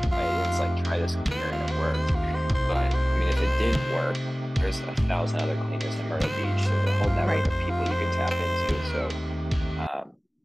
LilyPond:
<<
  \new Staff \with { instrumentName = "Tenor saxophone" } { \time 12/8 \key f \dorian \tempo 4. = 49 f'4 r8 c''16 f'16 c''16 c''16 f'16 c''16 c''16 f'16 c''8 c''4 r4 | r4. c''16 f'16 c''16 c''16 f'16 c''16 c''16 f'16 c''8 c''4 r4 | }
  \new Staff \with { instrumentName = "Tonewheel organ" } { \time 12/8 \key f \dorian <bes des' aes' e''>8 <a c' ees' g'>1~ <a c' ees' g'>4. | <a c' ees' g'>1. | }
  \new Staff \with { instrumentName = "Upright bass" } { \clef bass \time 12/8 \key f \dorian f,4. ees,4. c,4. c4. | a,4. g,4. f,4. ees,4. | }
  \new DrumStaff \with { instrumentName = "Drums" } \drummode { \time 12/8 <bd cymr>8 cymr8 cymr8 <cymr sn>8 cymr8 <bd cymr>8 <bd cymr>8 cymr8 cymr8 <cymr sn>8 cymr8 <bd cymr>8 | <bd cymr>8 cymr8 cymr8 <cymr sn>8 cymr8 <bd cymr>8 <bd cymr>8 cymr8 cymr8 <cymr sn>8 cymr8 <bd cymr sn>8 | }
>>